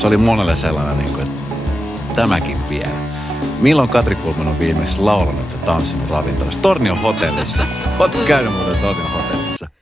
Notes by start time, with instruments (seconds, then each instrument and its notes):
Already playing: picked electric bass C2, distorted electric guitar B2 F#3 B3 D4 F#4
0.01 clean electric guitar F#3 A3 D4 F#4
0.16 distorted electric guitar F#3 B3 D4, muted clean electric guitar stroke, kick, closed hi-hat
0.21 distorted electric guitar F#4
0.32 muted distorted electric guitar stroke
0.47 picked electric bass C#2, distorted electric guitar C#3 E3 A3 C#4 E4, clean electric guitar E3 A3 C#4 G#4, kick, closed hi-hat
0.78 closed hi-hat
0.91 clean electric guitar E3 A3 C#4 G#4, distorted electric guitar A3 C#4 E4
1.07 picked electric bass C#2, distorted electric guitar C#3 E3 A3 C#4 E4, snare, closed hi-hat
1.37 picked electric bass C#2, distorted electric guitar E3 A3 C#4 E4, closed hi-hat
1.51 clean electric guitar E3 A3 C#4 G#4, distorted electric guitar C#4 E4
1.55 distorted electric guitar A3
1.67 picked electric bass G#2, kick, closed hi-hat
1.83 distorted electric guitar A3 C#4 E4
1.97 picked electric bass C#2, distorted electric guitar E3 A3 C#4 E4, closed hi-hat
2.10 clean electric guitar E3 A3 C#4 G#4, muted distorted electric guitar stroke
2.25 picked electric bass C#2, distorted electric guitar C#3 E3 A3 C#4, muted clean electric guitar stroke, snare, closed hi-hat
2.29 distorted electric guitar E4
2.41 clean electric guitar E3 A3 C#4 G#4
2.55 picked electric bass D2, distorted electric guitar D3 A3 D4 F#4, muted clean electric guitar stroke, kick, closed hi-hat
2.71 muted distorted electric guitar stroke
2.84 picked electric bass D2, clean electric guitar D3 A3 D4 F#4, distorted electric guitar D3 A3 D4, closed hi-hat
2.88 distorted electric guitar F#4
3.14 closed hi-hat
3.29 clean electric guitar D3 A3 D4 F#4, distorted electric guitar A3 D4 F#4
3.42 picked electric bass D2, distorted electric guitar D3 A3 D4 F#4, snare, closed hi-hat
3.72 picked electric bass D2, distorted electric guitar D3 A3 D4, closed hi-hat
3.76 distorted electric guitar F#4
3.88 clean electric guitar D3 A3 D4 F#4, distorted electric guitar A3 D4 F#4
4.02 picked electric bass A2, kick, closed hi-hat
4.17 distorted electric guitar A3 D4 F#4, snare
4.31 picked electric bass D2, distorted electric guitar D3 A3 D4 F#4, closed hi-hat
4.47 clean electric guitar D3 A3 D4 F#4, muted distorted electric guitar stroke
4.59 picked electric bass F#2, distorted electric guitar D3 A3 D4 F#4, muted clean electric guitar stroke, snare, closed hi-hat
4.76 clean electric guitar D3 A3 D4 F#4
4.89 distorted electric guitar D3 A3 D4 F#4, muted clean electric guitar stroke, kick, closed hi-hat
5.05 muted distorted electric guitar stroke
5.19 picked electric bass E1, distorted electric guitar E2 B2 E3 G#3 B3 G#4, clean electric guitar E3 G#3 D4 E4, kick, closed hi-hat
5.50 closed hi-hat
5.63 clean electric guitar E3 G#3 D4 E4, distorted electric guitar G#3 B3 G#4
5.67 distorted electric guitar E3
5.79 picked electric bass E1, distorted electric guitar E2 B2 E3 G#3 B3 G#4, snare, closed hi-hat
6.08 picked electric bass E1, distorted electric guitar E3 G#3 B3 G#4, closed hi-hat
6.22 clean electric guitar E3 G#3 D4 E4, distorted electric guitar B3 G#4
6.27 distorted electric guitar E3 G#3
6.37 picked electric bass B1, kick, snare
6.53 distorted electric guitar E3 G#3 B3 G#4, snare
6.65 picked electric bass E1, distorted electric guitar E3 G#3
6.70 distorted electric guitar B3 G#4
6.81 clean electric guitar E3 G#3 D4 E4, muted distorted electric guitar stroke, high tom
6.95 picked electric bass A1, distorted electric guitar E2 B2 E3 G#3 B3, overdriven electric guitar G#4, muted clean electric guitar stroke, mid tom
6.99 distorted electric guitar G#4
7.11 clean electric guitar E3 G#3 D4 E4
7.25 distorted electric guitar E3 G#3 B3, overdriven electric guitar A4, muted clean electric guitar stroke, floor tom
7.29 distorted electric guitar G#4
7.40 muted distorted electric guitar stroke, floor tom
7.54 picked electric bass B1, distorted electric guitar B2 F#3 B3 D4 F#4, overdriven electric guitar B4, analog synth pad B4 A5, kick, crash
7.71 muted clean electric guitar stroke
7.84 picked electric bass B1, distorted electric guitar F#3 B3 D4 F#4, clean electric guitar F#3 A3 D4 F#4, kick
8.13 picked electric bass B1, distorted electric guitar B2 F#3 B3 D4, overdriven electric guitar C#5, muted clean electric guitar stroke, snare, open hi-hat
8.17 distorted electric guitar F#4
8.30 clean electric guitar F#3 A3 D4 F#4, distorted electric guitar B3 D4 F#4
8.41 picked electric bass B1, overdriven electric guitar D5
8.59 clean electric guitar F#3 A3 D4 F#4, distorted electric guitar B3 D4 F#4
8.74 picked electric bass B1, overdriven electric guitar C#5, muted distorted electric guitar stroke, muted clean electric guitar stroke, kick, open hi-hat
8.88 distorted electric guitar B3 D4 F#4
9.03 picked electric bass B1, distorted electric guitar F#3 B3 D4 F#4
9.18 clean electric guitar F#3 A3 D4 F#4, distorted electric guitar B3 D4 F#4
9.33 picked electric bass A1, distorted electric guitar B2 F#3 B3 D4 F#4, snare, open hi-hat
9.48 distorted electric guitar B3 D4 F#4, muted clean electric guitar stroke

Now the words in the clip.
Se oli monelle sellainen, niin kuin, että tämäkin vielä. Milloin Katri Kulman on viimeksi laulanut ja tanssinut ravintolassa? Tornion hotellissa. Oletko käynyt muuten Tornion hotellissa?